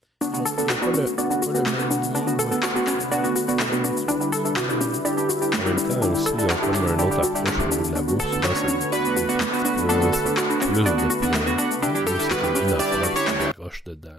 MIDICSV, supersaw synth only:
0, 0, Header, 1, 2, 480
1, 0, Start_track
1, 0, Key_signature, 2, "major"
1, 0, Tempo, 483871
1, 209, Time_signature, 4, 2, 24, 8
1, 13409, End_track
2, 0, Start_track
2, 0, Title_t, "Supersaw synth"
2, 0, Program_c, 0, 81
2, 208, Note_on_c, 0, 66, 68
2, 209, Note_on_c, 0, 50, 76
2, 210, Note_on_c, 0, 57, 68
2, 210, Note_on_c, 0, 71, 83
2, 4011, Note_off_c, 0, 57, 0
2, 4011, Note_off_c, 0, 66, 0
2, 4049, Note_on_c, 0, 55, 72
2, 4049, Note_on_c, 0, 64, 69
2, 5930, Note_off_c, 0, 71, 0
2, 5968, Note_on_c, 0, 69, 88
2, 7851, Note_off_c, 0, 55, 0
2, 7851, Note_off_c, 0, 64, 0
2, 7870, Note_off_c, 0, 69, 0
2, 7890, Note_on_c, 0, 71, 84
2, 7891, Note_on_c, 0, 57, 74
2, 7891, Note_on_c, 0, 66, 69
2, 11690, Note_off_c, 0, 50, 0
2, 11692, Note_off_c, 0, 57, 0
2, 11692, Note_off_c, 0, 66, 0
2, 11692, Note_off_c, 0, 71, 0
2, 11730, Note_on_c, 0, 55, 75
2, 11730, Note_on_c, 0, 64, 74
2, 11730, Note_on_c, 0, 71, 84
2, 11731, Note_on_c, 0, 50, 77
2, 13409, Note_off_c, 0, 50, 0
2, 13409, Note_off_c, 0, 55, 0
2, 13409, Note_off_c, 0, 64, 0
2, 13409, Note_off_c, 0, 71, 0
2, 13409, End_track
0, 0, End_of_file